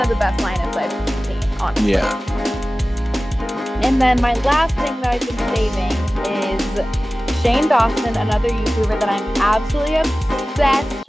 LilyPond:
<<
  \new Staff \with { instrumentName = "Ambient pad" } { \time 4/4 \key bes \dorian \tempo 4 = 174 r1 | r1 | r1 | r1 |
<bes' g'' c'''>1~ | <bes' g'' c'''>1~ | <bes' g'' c'''>1~ | <bes' g'' c'''>1 | }
  \new Staff \with { instrumentName = "Grand piano" } { \time 4/4 \key bes \dorian <aes c' ees' f' c''>4.~ <aes c' ees' f' c''>16 <aes c' ees' f' bes'>16 r16 <aes c' ees' f' aes'>4.~ <aes c' ees' f' aes'>16~ | <aes c' ees' f' aes'>4.~ <aes c' ees' f' aes'>16 <aes c' ees' f' c''>16 r8 <aes c' ees' f' aes'>16 <aes c' ees' f' aes'>4~ <aes c' ees' f' aes'>16~ | <aes c' ees' f' aes'>4.~ <aes c' ees' f' aes'>16 <aes c' ees' f' bes'>16 r16 <aes c' ees' f' aes'>4.~ <aes c' ees' f' aes'>16~ | <aes c' ees' f' aes'>4.~ <aes c' ees' f' aes'>16 <aes c' ees' f' c''>16 r4. <aes c' ees' f' bes'>16 <aes c' ees' g' c''>16~ |
<aes c' ees' g' c''>4.~ <aes c' ees' g' c''>16 <aes c' ees' g' bes'>16 r16 <aes c' ees' g' bes'>4.~ <aes c' ees' g' bes'>16~ | <aes c' ees' g' bes'>4.~ <aes c' ees' g' bes'>16 <aes c' ees' g' c''>16 r8 <aes c' ees' g' bes'>16 <aes c' ees' g' bes'>4~ <aes c' ees' g' bes'>16~ | <aes c' ees' g' bes'>4.~ <aes c' ees' g' bes'>16 <aes c' ees' g' bes'>16 r16 <aes c' ees' g' bes'>4.~ <aes c' ees' g' bes'>16~ | <aes c' ees' g' bes'>4.~ <aes c' ees' g' bes'>16 <aes c' ees' g' c''>16 r8 <aes c' ees' g' bes'>16 <aes c' ees' g' bes'>4~ <aes c' ees' g' bes'>16 | }
  \new Staff \with { instrumentName = "Sub bass" } { \clef bass \time 4/4 \key bes \dorian bes,,4 f,,8 bes,,16 r4 aes,,4~ aes,,16~ | aes,,4 f,,8 bes,,16 r4. r16 f,,8 | bes,,4 f,,8 bes,,16 r4 aes,,4~ aes,,16~ | aes,,4 f,,8 bes,,16 r4. r16 f,,16 r16 |
aes,,4 ees,8 aes,,16 r4 ees,,4~ ees,,16~ | ees,,4 ees,8 aes,,16 r4. r16 aes,8 | aes,,4 ees,8 aes,,16 r4 ees,,4~ ees,,16~ | ees,,4 ees,8 aes,,16 r8. ees,,16 r4 r16 | }
  \new DrumStaff \with { instrumentName = "Drums" } \drummode { \time 4/4 <hh bd cymr>8 <hh cymr>16 cymr16 <hh cymr sn>16 cymr16 <hh bd cymr>16 cymr16 <hh cymr>16 sn16 <hh cymr sn>8 <hh cymr sn>16 sn16 <hh cymr>8 | <hh bd cymr>16 sn16 <hh cymr>16 cymr16 <hh cymr sn>16 cymr16 <hh bd cymr sn>16 <cymr sn>16 <hh cymr>16 sn16 <hh bd cymr>16 sn16 <hh cymr sn>16 <bd sn>16 <hh cymr>8 | <hh bd cymr>8 <hh cymr>16 cymr16 <hh cymr sn>16 cymr16 <hh bd cymr>16 cymr16 <hh cymr>16 sn16 <hh cymr>8 <hh cymr sn>16 sn16 <hh cymr>16 cymr16 | <hh bd cymr sn>16 cymr16 <hh cymr sn>16 <cymr sn>16 <hh cymr sn>16 cymr16 <hh bd cymr>16 sn16 <hh cymr>8 <hh bd cymr>16 <cymr sn>16 <hh cymr sn>16 <bd cymr sn>16 <hh cymr sn>16 <cymr sn>16 |
<cymc hh bd cymr>8 <hh cymr>16 cymr16 <hh cymr sn>16 cymr16 <hh bd cymr>16 <cymr ss>16 <hh cymr>16 sn16 <hh cymr sn>8 <hh cymr sn>16 sn16 <hh cymr>8 | <hh bd cymr>16 sn16 <hh cymr>16 cymr16 <hh cymr sn>16 cymr16 <hh bd cymr sn>16 <cymr ss sn>16 <hh cymr>16 sn16 <hh bd cymr>16 <ss sn>16 <hh cymr sn>16 <bd sn>16 <hh cymr>8 | <hh bd cymr>8 <hh cymr>16 cymr16 <hh cymr sn>16 cymr16 <hh bd cymr>16 <cymr ss>16 <hh cymr>16 sn16 <hh cymr>8 <hh cymr sn>16 sn16 <hh cymr>8 | <hh bd cymr>16 sn16 <hh cymr>16 cymr16 <hh cymr sn>16 cymr16 <hh bd cymr>16 <ss sn>16 <hh cymr>16 sn16 <hh bd cymr>16 <ss sn>16 <hh cymr sn>16 <bd sn>16 <hh cymr sn>8 | }
>>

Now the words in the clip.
of the best lineups I've seen. Honestly, Yeah. And then my last thing that I've been saving is Shane Dawson, another YouTuber that I'm absolutely obsessed